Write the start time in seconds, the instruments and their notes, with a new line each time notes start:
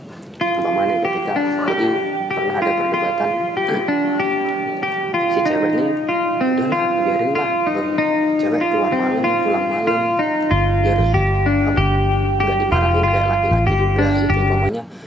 0.41 clean electric guitar F4
1.05 clean electric guitar G4
1.36 clean electric guitar D4
1.68 clean electric guitar G4
2.31 clean electric guitar G4
2.62 clean electric guitar F4
2.94 clean electric guitar F4
3.57 clean electric guitar G4
3.88 clean electric guitar D4
4.20 clean electric guitar G4
4.83 clean electric guitar G4
5.14 clean electric guitar F4
5.46 clean electric guitar D#4
6.09 clean electric guitar F4
6.41 clean electric guitar C4
6.72 clean electric guitar F4
7.35 clean electric guitar F4
7.67 clean electric guitar D#4
7.98 clean electric guitar D#4
8.61 clean electric guitar F4
8.92 clean electric guitar C4
9.24 clean electric guitar F4
9.87 clean electric guitar F4
10.19 clean electric guitar D#4
10.51 fingered electric bass G1, clean electric guitar F4
10.99 fingered electric bass A1
11.14 fingered electric bass G1, clean electric guitar G4
11.46 clean electric guitar D4
11.77 fingered electric bass G1, clean electric guitar G4
12.40 clean electric guitar G4
12.72 fingered electric bass F1, clean electric guitar F4
13.03 fingered electric bass G1, clean electric guitar F4
13.51 fingered electric bass A1
13.67 fingered electric bass G1, clean electric guitar G4
13.98 clean electric guitar D4
14.30 fingered electric bass G1, clean electric guitar G4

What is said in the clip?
Umpamanya ketika jadi pernah ada perdebatan si cewek nih ya udahlah biarin lah eh, cewek keluar malam pulang malam biar apa nggak dimarahin kayak laki-laki juga gitu umpamanya